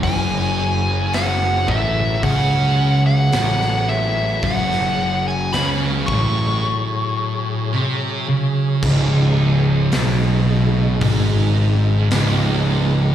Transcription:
<<
  \new Staff \with { instrumentName = "Lead electric guitar" } { \time 4/4 \key fis \dorian \tempo 4 = 55 gis''4 fis''8 e''8 fis''8. fis''8. e''8 | fis''8. gis''16 b''8 cis'''2 r8 | r1 | }
  \new Staff \with { instrumentName = "Tonewheel organ" } { \time 4/4 \key fis \dorian <fis gis' cis''>1~ | <fis gis' cis''>1 | <cis gis dis'>1 | }
  \new Staff \with { instrumentName = "Distorted electric guitar" } { \clef bass \time 4/4 \key fis \dorian fis,4. a,8 cis4 a,4 | fis,4 cis8 a,4. bis,8 cis8 | cis,4 b,4 gis,4 cis,4 | }
  \new Staff \with { instrumentName = "Distorted electric guitar" } { \clef bass \time 4/4 \key fis \dorian fis,4. a,8 cis4 a,4 | fis,4 cis8 a,4. bis,8 cis8 | cis,4 b,4 gis,4 cis,4 | }
  \new Staff \with { instrumentName = "Picked electric bass" } { \clef bass \time 4/4 \key fis \dorian fis,,4. a,,8 cis,4 a,,4 | fis,,4 cis,8 a,,8 r2 | cis,,4 b,,4 gis,,4 cis,,4 | }
  \new DrumStaff \with { instrumentName = "Drums" } \drummode { \time 4/4 <hho bd>4 <hho sn>8 bd8 <hho bd>4 <hho sn>16 sn8. | <hho bd>16 sn8. <hho sn>8 bd8 r4 r4 | <cymc bd>4 <hho sn>4 <hho bd>4 <hho sn>4 | }
>>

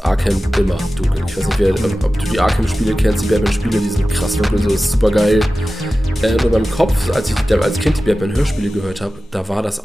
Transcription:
<<
  \new Staff \with { instrumentName = "Ambient pad" } { \time 4/4 \key f \minor \tempo 4 = 123 <f ees' aes'>1~ | <f ees' aes'>1~ | <f ees' aes'>1~ | <f ees' aes'>1 |
<f ees' aes'>8 r2. r8 | }
  \new Staff \with { instrumentName = "Acid bass" } { \clef bass \time 4/4 \key f \minor f,16 f,16 ees,16 f,16 r16 g,16 f16 r16 g,16 f,16 f,,16 ees16 f,16 f,16 ees,16 f,16 | r16 g,16 f16 r16 g,16 f,16 f,,16 ees16 f,16 f,16 ees,16 f,16 r16 g,16 f16 r16 | g,16 f,16 f,,16 ees16 f,16 f,16 ees,16 f,16 r16 g,16 f16 r16 g,16 f,16 f,,16 ees16 | f,16 f,16 ees,16 f,16 r16 g,16 f16 r16 g,16 f,16 aes16 f,16 f,16 f,16 f16 f,16 |
f,16 r8. f,8 r2 r8 | }
  \new Staff \with { instrumentName = "Sub bass" } { \clef bass \time 4/4 \key f \minor f,,8. c,8. f,,8. f,,16 r16 f,,16 r16 f,,16 r8 | f,,8. c,8. f,,8. f,,16 r16 f,,16 r16 f,,16 r8 | f,,8. c,8. f,,8. f,,16 r16 f,,16 r16 f,,16 r8 | f,,8. c,8. f,,8. f,,16 r16 f,,16 r16 c,16 r8 |
f,,16 r8. f,,8 r2 r8 | }
  \new DrumStaff \with { instrumentName = "Drums" } \drummode { \time 4/4 <hh bd>16 hh16 hho16 hh16 <hc hh bd>16 hh16 hho16 hh16 <hh bd>16 hh16 hho16 hh16 <hc hh bd>16 hh16 hho16 hh16 | <hh bd>16 hh16 hho16 hh16 <hc hh bd>16 hh16 <hho bd>16 hh16 <hh bd>16 <hc hh>16 hho16 hh16 <hc hh bd>16 hh16 hho16 hh16 | <hh bd>16 hh16 hho16 hh16 <hc hh bd>16 hh16 hho16 hh16 <hh bd>16 hh16 hho16 hh16 <hc hh bd>16 hh16 hho16 hh16 | <hh bd>16 hh16 hho16 hh16 <hc hh bd>16 hh16 <hho bd>16 hh16 <hh bd>16 <hc hh>16 hho16 hh16 <hc hh bd>16 hh16 hho16 hh16 |
<bd sn>4 <cymc bd>4 r4 r4 | }
>>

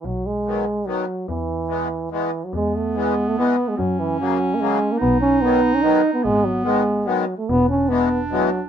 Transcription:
<<
  \new Staff \with { instrumentName = "Clarinet" } { \time 3/4 \key e \major \tempo 4 = 146 r2. | r2. | b2. | cis'2. |
dis'2. | b2~ b8 r8 | d'2. | }
  \new Staff \with { instrumentName = "Accordion" } { \clef bass \time 3/4 \key e \major r4 <dis fis b>8 r8 <dis fis b>8 r8 | r4 <e gis b>8 r8 <e gis b>8 r8 | r4 <e gis b>8 r8 <e gis b>8 r8 | r4 <cis fis ais>8 r8 <cis fis ais>8 r8 |
r4 <dis fis b>8 r8 <dis fis b>8 r8 | r4 <dis gis b>8 r8 <dis gis b>8 r8 | r4 <e gis b>8 r8 <e gis b>8 r8 | }
  \new Staff \with { instrumentName = "Euphonium" } { \clef bass \time 3/4 \key e \major fis8 gis4. fis4 | e2 e8. fis16 | gis8 a8 gis8. a16 b8. gis16 | fis8 e8 \tuplet 3/2 { fis4~ fis16 ais16 } gis8. ais16 |
b8 cis'8 b8. cis'16 dis'8. b16 | gis8 fis8 gis4 fis8. a16 | b8 cis'8 b8. r16 fis8. r16 | }
  \new Staff \with { instrumentName = "Double bass" } { \clef bass \time 3/4 \key e \major b,,2. | e,2. | e,2. | fis,2. |
b,,2. | gis,,2. | e,,2. | }
>>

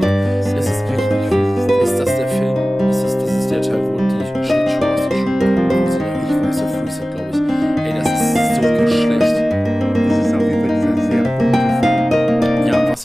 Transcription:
\new Staff \with { instrumentName = "Nylon-string guitar" } { \time 3/4 \key c \minor \tempo 4 = 102 << { d''4. c''8 g'8 b'16 d''16 | c''2~ c''8 r8 | r8 ees''8 d''8 c''8 bes'8 c''8~ | c''2. |
r8 g''8 f''8 ees''8 d''8 ees''8~ | ees''2. | \key c \dorian r8 g''8 f''8 ees''8 d''8 ees''8 | } \\ { \tuplet 3/2 { g,8 b8 <b d'>8 aes,8 c'8 <c' ees'>8 g,8 b8 <b f'>8 } | \tuplet 3/2 { c8 g8 ees'8 g8 c'8 g8 ees'8 c'8 g8 } | c16 c'16 d'16 c'16 ees'16 c'16 g16 c'16 g16 f16 g16 c'16 | ees16 c'16 d'16 c'16 ees'16 c'16 ees'16 c'16 ees'16 d'16 c'16 ees'16 |
ees16 bes16 c'16 bes16 ees'16 bes16 bes'16 bes16 ees'16 d'16 ees'16 bes16 | g,16 bes16 c'16 bes16 ees'16 bes16 bes'16 bes16 ees'16 d'16 ees'16 bes16 | c16 bes16 c'16 bes16 ees'16 bes16 bes'16 bes16 ees'16 d'16 ees'16 bes16 | } >> }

